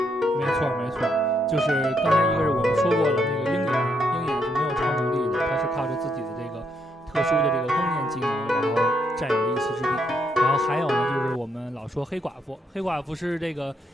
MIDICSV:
0, 0, Header, 1, 2, 480
1, 0, Start_track
1, 0, Key_signature, 4, "major"
1, 0, Tempo, 534283
1, 448, Time_signature, 3, 2, 24, 8
1, 2373, Tempo, 547445
1, 4293, Tempo, 582524
1, 6213, Tempo, 545951
1, 6693, Tempo, 530973
1, 9992, End_track
2, 0, Start_track
2, 0, Title_t, "Lute"
2, 0, Program_c, 0, 24
2, 0, Note_on_c, 0, 47, 52
2, 0, Note_on_c, 0, 59, 44
2, 0, Note_on_c, 0, 63, 42
2, 0, Note_on_c, 0, 66, 68
2, 195, Note_on_c, 0, 70, 77
2, 197, Note_off_c, 0, 66, 0
2, 367, Note_off_c, 0, 47, 0
2, 376, Note_off_c, 0, 59, 0
2, 377, Note_on_c, 0, 44, 61
2, 389, Note_off_c, 0, 63, 0
2, 402, Note_on_c, 0, 59, 50
2, 415, Note_on_c, 0, 64, 48
2, 428, Note_off_c, 0, 70, 0
2, 432, Note_on_c, 0, 71, 75
2, 848, Note_off_c, 0, 44, 0
2, 858, Note_on_c, 0, 44, 57
2, 873, Note_off_c, 0, 59, 0
2, 884, Note_on_c, 0, 59, 49
2, 889, Note_off_c, 0, 64, 0
2, 899, Note_on_c, 0, 64, 49
2, 900, Note_off_c, 0, 71, 0
2, 922, Note_on_c, 0, 76, 93
2, 1394, Note_off_c, 0, 76, 0
2, 1416, Note_on_c, 0, 75, 89
2, 1513, Note_off_c, 0, 75, 0
2, 1516, Note_on_c, 0, 78, 82
2, 1646, Note_off_c, 0, 78, 0
2, 1651, Note_on_c, 0, 76, 86
2, 1767, Note_off_c, 0, 76, 0
2, 1771, Note_on_c, 0, 75, 81
2, 1830, Note_off_c, 0, 44, 0
2, 1843, Note_off_c, 0, 59, 0
2, 1846, Note_on_c, 0, 45, 67
2, 1852, Note_off_c, 0, 64, 0
2, 1867, Note_on_c, 0, 54, 53
2, 1886, Note_on_c, 0, 64, 51
2, 1892, Note_off_c, 0, 75, 0
2, 1898, Note_on_c, 0, 73, 100
2, 2356, Note_off_c, 0, 73, 0
2, 2372, Note_on_c, 0, 71, 91
2, 2486, Note_off_c, 0, 71, 0
2, 2490, Note_on_c, 0, 73, 77
2, 2605, Note_off_c, 0, 73, 0
2, 2608, Note_on_c, 0, 69, 87
2, 2723, Note_off_c, 0, 69, 0
2, 2727, Note_on_c, 0, 71, 80
2, 2838, Note_off_c, 0, 71, 0
2, 2842, Note_on_c, 0, 69, 76
2, 3076, Note_off_c, 0, 69, 0
2, 3088, Note_on_c, 0, 61, 78
2, 3271, Note_off_c, 0, 45, 0
2, 3275, Note_off_c, 0, 54, 0
2, 3279, Note_on_c, 0, 47, 68
2, 3291, Note_off_c, 0, 64, 0
2, 3297, Note_on_c, 0, 56, 54
2, 3320, Note_off_c, 0, 61, 0
2, 3330, Note_on_c, 0, 64, 85
2, 3561, Note_off_c, 0, 64, 0
2, 3566, Note_on_c, 0, 66, 73
2, 3799, Note_off_c, 0, 66, 0
2, 3806, Note_on_c, 0, 68, 84
2, 3925, Note_off_c, 0, 68, 0
2, 3929, Note_on_c, 0, 69, 73
2, 4049, Note_on_c, 0, 66, 77
2, 4050, Note_off_c, 0, 69, 0
2, 4171, Note_off_c, 0, 66, 0
2, 4175, Note_on_c, 0, 68, 72
2, 4220, Note_off_c, 0, 47, 0
2, 4230, Note_on_c, 0, 47, 57
2, 4245, Note_off_c, 0, 56, 0
2, 4249, Note_on_c, 0, 57, 47
2, 4268, Note_on_c, 0, 63, 45
2, 4286, Note_on_c, 0, 66, 69
2, 4295, Note_off_c, 0, 68, 0
2, 4711, Note_on_c, 0, 52, 54
2, 4717, Note_off_c, 0, 57, 0
2, 4720, Note_on_c, 0, 56, 44
2, 4722, Note_off_c, 0, 47, 0
2, 4739, Note_off_c, 0, 63, 0
2, 4742, Note_on_c, 0, 59, 42
2, 4744, Note_off_c, 0, 66, 0
2, 4762, Note_on_c, 0, 64, 71
2, 5940, Note_off_c, 0, 64, 0
2, 6152, Note_off_c, 0, 52, 0
2, 6156, Note_off_c, 0, 56, 0
2, 6167, Note_off_c, 0, 59, 0
2, 6204, Note_on_c, 0, 52, 69
2, 6206, Note_on_c, 0, 59, 47
2, 6212, Note_on_c, 0, 64, 86
2, 6592, Note_off_c, 0, 52, 0
2, 6670, Note_off_c, 0, 64, 0
2, 6671, Note_on_c, 0, 51, 64
2, 6678, Note_on_c, 0, 66, 81
2, 7068, Note_off_c, 0, 51, 0
2, 7151, Note_off_c, 0, 66, 0
2, 7157, Note_on_c, 0, 68, 78
2, 7167, Note_on_c, 0, 49, 57
2, 7397, Note_off_c, 0, 68, 0
2, 7401, Note_on_c, 0, 71, 81
2, 7520, Note_off_c, 0, 71, 0
2, 7524, Note_on_c, 0, 69, 81
2, 7558, Note_off_c, 0, 49, 0
2, 7621, Note_off_c, 0, 59, 0
2, 7645, Note_on_c, 0, 51, 66
2, 7647, Note_off_c, 0, 69, 0
2, 7649, Note_on_c, 0, 59, 51
2, 7650, Note_on_c, 0, 71, 85
2, 8037, Note_off_c, 0, 51, 0
2, 8115, Note_off_c, 0, 71, 0
2, 8127, Note_on_c, 0, 54, 69
2, 8132, Note_on_c, 0, 69, 92
2, 8365, Note_off_c, 0, 69, 0
2, 8371, Note_on_c, 0, 68, 77
2, 8518, Note_off_c, 0, 54, 0
2, 8607, Note_off_c, 0, 68, 0
2, 8613, Note_on_c, 0, 52, 63
2, 8618, Note_on_c, 0, 66, 80
2, 8739, Note_off_c, 0, 66, 0
2, 8745, Note_on_c, 0, 64, 72
2, 8842, Note_off_c, 0, 64, 0
2, 8846, Note_on_c, 0, 63, 75
2, 9001, Note_off_c, 0, 52, 0
2, 9059, Note_off_c, 0, 59, 0
2, 9084, Note_off_c, 0, 63, 0
2, 9092, Note_on_c, 0, 59, 48
2, 9092, Note_on_c, 0, 66, 91
2, 9095, Note_on_c, 0, 51, 69
2, 9479, Note_off_c, 0, 51, 0
2, 9554, Note_off_c, 0, 66, 0
2, 9570, Note_on_c, 0, 68, 88
2, 9576, Note_on_c, 0, 52, 68
2, 9954, Note_off_c, 0, 52, 0
2, 9992, Note_off_c, 0, 59, 0
2, 9992, Note_off_c, 0, 68, 0
2, 9992, End_track
0, 0, End_of_file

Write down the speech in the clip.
没错，没错，就是刚才一个是我们说过了，那个鹰眼，鹰眼是没有超能力的，他是靠着自己的这个特殊的这个弓箭技能，然后占有了一席之地。然后还有呢，就是我们老说黑寡妇，黑寡妇是这个